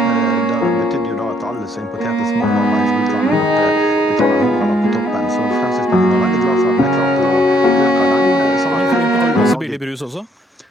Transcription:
Already playing: upright piano A#2 A#3, cello A#3, viola C#4, harp A#4 C#5 F5 A#5
0.15 harp A#4
0.37 harp C#5
0.61 upright piano F3 C#4 C#5, harp A#4
0.84 harp A#5
1.29 harp A#4
1.52 harp F5
1.75 harp C#5
1.97 cello A#3, harp A#4
2.20 harp A#5
2.41 upright piano G#2, cello B3, viola D#4, harp G#4
2.66 harp G#5
2.87 harp B4
3.09 harp G#4
3.31 upright piano D#3, cello D#4, viola G#4, harp D#5
3.53 harp G#5
3.75 harp G#4
3.97 harp B4
4.19 upright piano G#3 D#4 B4, cello C#4, viola F4, harp G#4
4.42 cello B3, harp G#5
4.61 cello G#3
4.84 cello A#3, harp G#4
5.05 cello B3, viola D#4, harp D#5
5.28 harp B4
5.50 viola F#4, harp G#4
5.72 harp G#5
5.92 upright piano F#2, cello A#3, harp F#4
6.16 harp F#5
6.36 harp A#4
6.58 harp F#4
6.78 upright piano C#3, cello C#4, viola A#4, harp C#5
7.01 harp F#5
7.22 viola F#4, harp F#4
7.43 harp A#4
7.64 upright piano A#3 F#4 A#4, harp F#4
7.87 harp F#5
8.29 harp F#4
8.49 viola A#4, harp C#5
8.71 harp A#4
8.92 cello A#3, harp F#4
9.16 harp F#5
9.36 upright piano G#2, cello B3, harp G#4, viola G#4

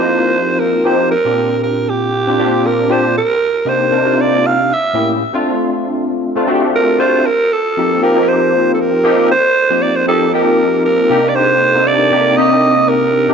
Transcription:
Already playing: tine electric piano F3 A#3 C4 D#4 E4 G4, alto saxophone C5
0.02 tine electric piano F4
0.60 alto saxophone A#4
0.84 tine electric piano F3 A#3 C4 D#4 G4, alto saxophone C5
1.11 alto saxophone A#4
1.24 tine electric piano A#2 C4 D4 F4 G4
1.63 alto saxophone A#4
1.89 alto saxophone G4
2.27 tine electric piano A#2 C4 D4 F4 G4
2.38 tine electric piano A#2 C4 D4 F4 G4
2.66 alto saxophone A#4
2.88 tine electric piano A#2 C4 D4 F4 G4, alto saxophone C5
3.18 alto saxophone A#4
3.65 tine electric piano C3 A#3 D4 D#4 G4
3.69 alto saxophone C5
3.91 tine electric piano C3 A#3 D4 D#4 A#4
4.04 tine electric piano C3 A#3 D4 D#4 F4
4.21 alto saxophone D5
4.47 alto saxophone F5
4.73 alto saxophone E5
4.93 tine electric piano A2 A#3 C#4 E4 G4
5.33 tine electric piano A3 C4 D4 F4
6.35 tine electric piano A3 C4 D4 F4
6.47 tine electric piano A3 C4 D4 F#4
6.54 tine electric piano G4
6.75 alto saxophone A#4
6.98 tine electric piano A3 C4 D4 F4, alto saxophone C5
7.26 alto saxophone A#4
7.53 alto saxophone A4
7.77 tine electric piano F3 A#3 C4 D#4 G4
8.01 tine electric piano F3 A#3 C4 D#4 G4, alto saxophone A#4
8.15 tine electric piano F3 A#3 C4 D#4 F4
8.22 tine electric piano G4
8.29 alto saxophone C5
8.74 alto saxophone A4
8.81 alto saxophone A#4
9.03 tine electric piano F3 A#3 C4 D#4 G4
9.31 alto saxophone C5
9.69 tine electric piano F3 A#3 C4 D#4 G4
9.82 alto saxophone D5
9.96 alto saxophone C5
10.07 tine electric piano F3 A#3 C4 D#4 G4, alto saxophone A4
10.33 tine electric piano F3 A#3 C4 D#4 G4, alto saxophone A#4
10.85 alto saxophone A#4
11.09 tine electric piano C3 A#3 D4 D#4 G4
11.29 alto saxophone D5
11.35 alto saxophone C5
11.74 tine electric piano C3 A#3 D4 D#4 A4
11.87 alto saxophone D5
12.11 tine electric piano C3 A#3 D4 D#4 G4
12.37 tine electric piano C3 A#3 C4 D#4 G4, alto saxophone D#5
12.89 alto saxophone A#4
13.28 tine electric piano C3 A#3 D4 D#4 G4

